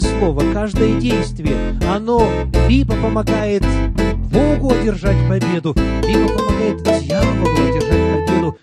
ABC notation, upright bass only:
X:1
M:4/4
L:1/8
Q:"Swing" 1/4=167
K:Am
V:1 name="Upright bass" clef=bass
A,,,4 E,,,4 | F,,,2 D,,2 C,,2 B,,,2 | A,,,4 G,,,2 F,,,2 | E,,,4 B,,,2 z2 |
A,,,4 E,,4 | A,,,4 E,,4 |]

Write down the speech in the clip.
слово, каждое действие, оно либо помогает Богу одержать победу, либо помогает дьяволу одержать победу